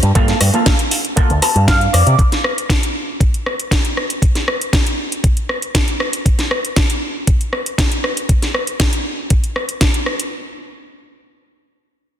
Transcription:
0.03 G2, closed hi-hat
0.15 G2 A#3 F4 A4, kick, closed hi-hat
0.28 snare, closed hi-hat
0.41 G2, cross-stick, open hi-hat
0.54 A#3 F4 A4, closed hi-hat
0.66 kick, snare, closed hi-hat
0.79 closed hi-hat
0.91 muted clean electric guitar stroke, open hi-hat
1.05 closed hi-hat
1.16 A#3 F4 A4, kick, closed hi-hat
1.30 D2, closed hi-hat
1.42 A5, muted clean electric guitar stroke, cross-stick, open hi-hat
1.55 G2, muted clean electric guitar stroke, closed hi-hat
1.68 F5, kick, snare, closed hi-hat
1.81 closed hi-hat
1.93 F2 D5, muted clean electric guitar stroke, cross-stick, open hi-hat
2.06 C3, closed hi-hat
2.19 kick, closed hi-hat
2.32 snare, closed hi-hat
2.44 cross-stick
2.58 closed hi-hat
2.70 kick, snare, closed hi-hat
2.83 closed hi-hat
3.20 kick, closed hi-hat
3.34 closed hi-hat
3.46 cross-stick
3.60 closed hi-hat
3.71 kick, snare, closed hi-hat
3.85 closed hi-hat
3.97 cross-stick
4.10 closed hi-hat
4.22 kick, closed hi-hat
4.35 snare, closed hi-hat
4.48 cross-stick
4.61 closed hi-hat
4.73 kick, snare, closed hi-hat
4.87 closed hi-hat
5.12 closed hi-hat
5.24 kick, closed hi-hat
5.37 closed hi-hat
5.49 cross-stick
5.62 closed hi-hat
5.75 kick, snare, closed hi-hat
5.88 closed hi-hat
6.00 cross-stick
6.13 closed hi-hat
6.26 kick, closed hi-hat
6.39 snare, closed hi-hat
6.51 cross-stick
6.65 closed hi-hat
6.76 kick, snare, closed hi-hat
6.90 closed hi-hat
7.27 kick, closed hi-hat
7.41 closed hi-hat
7.53 cross-stick
7.66 closed hi-hat
7.78 kick, snare, closed hi-hat
7.92 closed hi-hat
8.04 cross-stick
8.17 closed hi-hat
8.29 kick, closed hi-hat
8.42 snare, closed hi-hat
8.54 cross-stick
8.67 closed hi-hat
8.80 kick, snare, closed hi-hat
8.93 closed hi-hat
9.30 kick, closed hi-hat
9.44 closed hi-hat
9.56 cross-stick
9.69 closed hi-hat
9.81 kick, snare, closed hi-hat
9.94 closed hi-hat
10.06 cross-stick
10.20 closed hi-hat

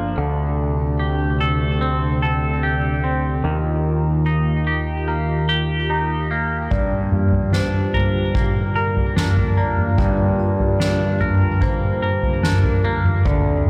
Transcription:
Already playing: G1 F3 A#3 D4 A4
0.17 D2 C3 D3 A3 G4
0.99 G4
1.41 A4
1.81 C4
2.22 A4
2.63 G4
3.04 C4
3.44 D#2 D#3 A#3 F4
4.26 D#4
4.67 G4
5.08 A#3
5.49 G4
5.90 D#4
6.31 A#3
6.71 G2 D3 F4 D5, kick, floor tom
7.12 mid tom
7.32 floor tom
7.53 D4 C5, snare
7.94 A#4, floor tom
8.35 A#3, kick
8.76 A#4
8.97 floor tom
9.16 D4, snare, mid tom
9.37 floor tom
9.57 A#3 D5
9.78 mid tom
9.98 G2 D5, kick, floor tom
10.39 D5
10.60 floor tom
10.80 D4, snare
11.21 A#4, floor tom, mid tom
11.61 A#3 C5, kick
12.02 A#4
12.23 floor tom
12.43 D4 A#4, snare, mid tom
12.63 floor tom
12.84 A#3
13.05 mid tom
13.25 D2 D3 A3 C4 D5, kick, floor tom
13.66 mid tom

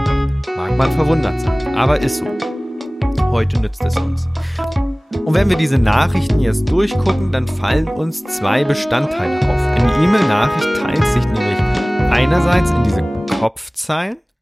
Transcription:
0.06 C#2 G#4, kick, closed hi-hat
0.10 C#4
0.44 F#4, muted clean electric guitar stroke, closed hi-hat
0.69 B1 B3
0.81 B3 D#4, cross-stick, closed hi-hat
0.86 C#4 E4 F4
0.93 F#4
1.23 muted clean electric guitar stroke, closed hi-hat
1.44 E4, kick, closed hi-hat
1.60 closed hi-hat
1.66 C#4
1.86 kick
2.00 B3 D#4 E4 G#4, muted clean electric guitar stroke, closed hi-hat
2.26 G#3
2.40 B3, cross-stick, closed hi-hat
2.81 muted clean electric guitar stroke, closed hi-hat
3.02 C#4, kick
3.18 F#1 F#4, kick, closed hi-hat
3.55 muted clean electric guitar stroke, kick, closed hi-hat
3.81 E1 B3
3.93 C#4, cross-stick, closed hi-hat
4.35 muted clean electric guitar stroke, closed hi-hat
4.56 E4, closed hi-hat
4.72 closed hi-hat
4.76 C#4, kick
5.11 A3 B3 E4 G#4, muted clean electric guitar stroke, closed hi-hat
5.15 muted fingered electric bass stroke
5.36 F#1 A3, kick
5.52 B3, cross-stick, closed hi-hat
5.76 F#1, kick
5.92 F#1, muted clean electric guitar stroke, closed hi-hat
6.14 C#4
6.29 G#1 G#3 A3 C4 D#4 F#4, kick, closed hi-hat
6.67 muted clean electric guitar stroke, kick, closed hi-hat
6.91 F#1 B3, closed hi-hat
7.06 C4, cross-stick, closed hi-hat
7.47 muted clean electric guitar stroke, closed hi-hat
7.70 D#4, kick
7.87 B3
8.25 F#4, muted clean electric guitar stroke
8.48 C4 D#4
8.65 G#3
9.04 F#4, muted clean electric guitar stroke
9.25 C4
9.42 C#2 B2 G#3 D#4, kick, closed hi-hat, low conga
9.64 muted conga
9.79 B3, kick, closed hi-hat, high conga
9.84 G#4
10.04 muted fingered electric bass stroke, high conga
10.18 C#4, snare, closed hi-hat
10.43 high conga, low conga
10.57 G#3 B3 D#4 F#4 A#4, muted clean electric guitar stroke, closed hi-hat
10.79 C#4, closed hi-hat
10.96 kick, closed hi-hat, muted conga, high conga
11.01 B1 G#4
11.21 muted conga
11.36 B3, closed hi-hat
11.40 F#4
11.59 B1, kick
11.74 G#3 B3 D#4 G#4, snare, closed hi-hat
11.99 C#2 B3, kick
12.14 C#2 F4, muted clean electric guitar stroke, closed hi-hat, low conga
12.37 C#4
12.51 D#2 C#3 G#3 A#3 C#4 F4, kick, closed hi-hat, muted conga, low conga
12.75 muted conga
12.89 B3, closed hi-hat, high conga
13.15 muted fingered electric bass stroke, high conga
13.28 C#4, snare, closed hi-hat, muted conga

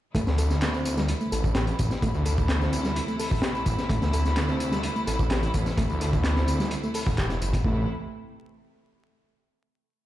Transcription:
0.15 A1 C3 E3 A3 E4, kick, closed hi-hat, tambourine
0.27 D2, snare, tambourine
0.38 A4, closed hi-hat, tambourine
0.50 snare, tambourine
0.61 snare, clap, closed hi-hat, tambourine
0.74 C4, tambourine
0.85 closed hi-hat, tambourine
0.97 G3, snare, tambourine
1.08 closed hi-hat, tambourine
1.21 A3, tambourine
1.32 A1 A4, closed hi-hat, tambourine
1.44 kick, tambourine
1.55 G4, snare, clap, closed hi-hat, tambourine
1.67 closed hi-hat, tambourine
1.79 A1, kick, closed hi-hat, tambourine
1.91 snare, tambourine
2.02 A1 A3, kick, closed hi-hat, tambourine
2.14 D2, tambourine
2.26 A4, closed hi-hat, tambourine
2.38 kick
2.49 snare, clap, closed hi-hat, tambourine
2.61 C4, snare, tambourine
2.73 closed hi-hat, tambourine
2.84 G3, snare, tambourine
2.96 closed hi-hat, tambourine
3.08 A3, tambourine
3.20 A4, open hi-hat, tambourine
3.31 kick, tambourine
3.42 G4, snare, clap, closed hi-hat, tambourine
3.55 tambourine
3.66 A1, kick, closed hi-hat, tambourine
3.78 snare, tambourine
3.89 A1 A3, kick, closed hi-hat, tambourine
4.02 D2, snare, tambourine
4.13 A4, closed hi-hat, tambourine
4.25 snare, tambourine
4.36 snare, clap, closed hi-hat, tambourine
4.49 C4, tambourine
4.60 closed hi-hat, tambourine
4.72 G3, snare, tambourine
4.83 closed hi-hat, tambourine
4.96 A3, tambourine
5.07 A1 A4, closed hi-hat, tambourine
5.19 kick, tambourine
5.30 G4, snare, clap, closed hi-hat, tambourine
5.43 closed hi-hat, tambourine
5.54 A1, kick, closed hi-hat, tambourine
5.66 snare, tambourine
5.77 A1 A3, kick, closed hi-hat, tambourine
5.90 D2, tambourine
6.01 A4, closed hi-hat, tambourine
6.13 kick, tambourine
6.24 snare, clap, closed hi-hat, tambourine
6.36 C4, snare, tambourine
6.48 closed hi-hat, tambourine
6.60 G3, snare, tambourine
6.71 closed hi-hat, tambourine
6.83 A3, tambourine
6.94 A4, open hi-hat, tambourine
7.07 E1, kick
7.17 E1 G4, kick, clap, closed hi-hat, tambourine
7.29 snare, tambourine
7.42 G1, closed hi-hat, tambourine
7.53 kick, closed hi-hat, tambourine
7.64 A1 C3 E3 A3 E4, kick

